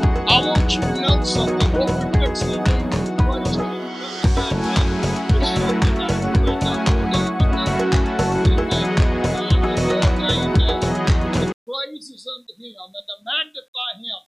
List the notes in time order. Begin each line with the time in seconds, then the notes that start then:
Already playing: F#4 F#5
0.02 E2 D#4 F#4 G#4, kick, closed hi-hat
0.15 closed hi-hat, cowbell
0.29 E1 E3 F#3 B3 D#4 G#4, open hi-hat
0.43 closed hi-hat
0.56 E2, kick, clap, closed hi-hat
0.69 F#3 B3 D#4 E4 G#4, closed hi-hat
0.82 E1, open hi-hat
0.95 closed hi-hat
1.07 E2 E3 F#3 B3 D#4 F#4 G#4, kick, closed hi-hat
1.22 closed hi-hat
1.34 E1, muted clean electric guitar stroke, open hi-hat
1.47 D#4 F#4 G#4, closed hi-hat, cowbell
1.60 E2 F#3 B3 D#4 E4 B4, kick, clap, closed hi-hat
1.73 D#4 F#4 B4, closed hi-hat
1.87 E1, open hi-hat, cowbell
2.00 F#3 B3 D#4 E4 G#4, closed hi-hat
2.13 E2 D#4 F#4 G#4, kick, closed hi-hat
2.26 closed hi-hat, cowbell
2.39 E1 E3 F#3 B3 D#4 G#4, open hi-hat
2.53 closed hi-hat
2.66 E2, kick, clap, closed hi-hat
2.79 F#3 B3 D#4 E4 G#4, closed hi-hat
2.92 E1, clap, open hi-hat
3.06 closed hi-hat
3.18 E2 F#3 B3 D#4 E4 F#4 B4, kick, closed hi-hat, reverse cymbal
3.32 closed hi-hat
3.44 E1 F#3 B3 D#4 E4 G#4, muted clean electric guitar stroke, open hi-hat
3.58 D#4 F#4 G#4, muted slap bass stroke, closed hi-hat, cowbell
4.24 F#2 F#4 F#5, muted clean electric guitar stroke, kick, closed hi-hat, crash, downlifter
4.37 C#4 E4 F#4 A4, cowbell
4.50 F#1 F#3 A3 C#4 E4 G#5, open hi-hat
4.64 muted slap bass stroke, closed hi-hat
4.77 F#2, kick, clap, closed hi-hat
4.89 F#3 A3 C#4 E4 G#4, muted clean electric guitar stroke
5.03 F#1, muted clean electric guitar stroke, open hi-hat
5.16 muted clean electric guitar stroke, closed hi-hat
5.28 F#2 F#3 A3 C#4 E4 F#4, kick, closed hi-hat
5.42 C#4 E4 F#4 A4, closed hi-hat
5.56 F#1, open hi-hat
5.69 closed hi-hat, cowbell
5.81 F#2 F#3 A3 C#4 E4 A4, muted clean electric guitar stroke, kick, clap, closed hi-hat
5.95 muted clean electric guitar stroke, closed hi-hat
6.09 F#1, open hi-hat, cowbell
6.21 F#3 A3 C#4 E4 G#4, closed hi-hat
6.34 F#2, muted clean electric guitar stroke, kick, closed hi-hat
6.47 C#4 E4 F#4 A4, cowbell
6.60 F#1 F#3 A3 C#4 E4 G#5, open hi-hat
6.74 closed hi-hat
6.87 F#2, kick, clap, closed hi-hat
7.00 F#3 A3 C#4 E4 G#4, muted clean electric guitar stroke
7.13 F#1 C#5, muted clean electric guitar stroke, open hi-hat
7.27 muted clean electric guitar stroke, closed hi-hat
7.39 F#2 F#3 A3 C#4 E4 F#4 D#5, kick, closed hi-hat
7.52 C#4 E4 F#4 A4, closed hi-hat
7.58 E5
7.66 F#1, open hi-hat
7.75 F#5, muted clean electric guitar stroke
7.79 muted slap bass stroke, closed hi-hat, cowbell
7.91 F#2 F#3 A3 C#4 E4 A4 G#5, muted clean electric guitar stroke, kick, clap, closed hi-hat
8.05 muted clean electric guitar stroke, closed hi-hat
8.19 F#1 A5, open hi-hat, cowbell
8.32 F#3 A3 C#4 E4 G#4, open hi-hat
8.44 E2, muted clean electric guitar stroke, kick, closed hi-hat
8.58 D#4 E4 F#4 G#4, cowbell
8.71 E1 E3 F#3 B3 G#4 D#5, open hi-hat
8.85 closed hi-hat
8.98 E2, kick, clap, closed hi-hat
9.10 F#3 B3 D#4 E4 G#4, muted clean electric guitar stroke
9.23 E1, muted clean electric guitar stroke, open hi-hat
9.36 muted clean electric guitar stroke, closed hi-hat
9.50 E2 E3 F#3 B3 F#4 D#5, kick, closed hi-hat
9.63 D#4 E4 F#4 G#4, closed hi-hat
9.77 E1, open hi-hat
9.90 closed hi-hat, cowbell
10.02 E2 F#3 B3 D#4 E4 B4, muted clean electric guitar stroke, kick, clap, closed hi-hat
10.15 muted clean electric guitar stroke, closed hi-hat
10.29 E1, open hi-hat, cowbell
10.42 F#3 B3 D#4 E4 G#4, closed hi-hat
10.54 E2, muted clean electric guitar stroke, kick, closed hi-hat
10.68 D#4 E4 F#4 G#4, cowbell
10.81 E1 E3 F#3 B3 G#4 D#5, open hi-hat
10.95 closed hi-hat
11.08 E2, kick, clap, closed hi-hat
11.20 F#3 B3 D#4 E4 G#4, muted clean electric guitar stroke, closed hi-hat
11.34 E1, muted clean electric guitar stroke, clap, open hi-hat
11.47 muted clean electric guitar stroke, closed hi-hat